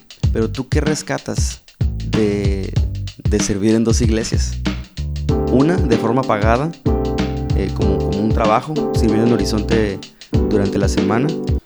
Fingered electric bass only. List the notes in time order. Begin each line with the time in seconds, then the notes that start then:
0.24 G1
1.81 A1
2.14 B1
2.45 F#1
2.77 G1
4.33 B1
4.98 D2
6.86 B1
7.19 C2
7.50 C2
7.82 D2
9.40 B1
10.35 G1